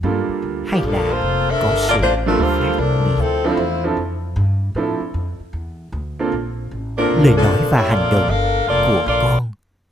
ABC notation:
X:1
M:4/4
L:1/8
Q:"Swing" 1/4=153
K:Dm
V:1 name="Saxophone section"
z3 [F,B,DG] [F,B,DA] [B,FAc]2 [DABe]- | [DABe] [B,FAd] [A,DFc] [F,A,DB] [B,FAc]2 [F,DAB]2 | [F,CEA] [A,EFc]2 z4 z | z8 |
z3 [F,DAB]2 [F,B,DA]2 [B,EG^c] | [B,FAd]2 [DABf]2 [B,FAd]2 [B,FAd]2 |]
V:2 name="Grand piano"
[G,B,DFA]4- [G,B,DFA] z3 | z3 [G,B,DFA]3 z2 | z [F,CDEA] z [F,CDEA] z4 | [F,CDEA] z6 [B,CDFA] |
z3 [B,CDF]3 z2 | z8 |]
V:3 name="Upright bass" clef=bass
G,, z D,, z B,,,2 F,,,2 | G,,,2 A,,,2 D,,2 C,,2 | D,,2 E,,2 F,,2 G,,2 | A,, z F,, z E,,2 D,,2 |
B,,,2 A,,,2 C,,2 =B,,, z | B,,,2 G,,,2 F,,, z B,,,2 |]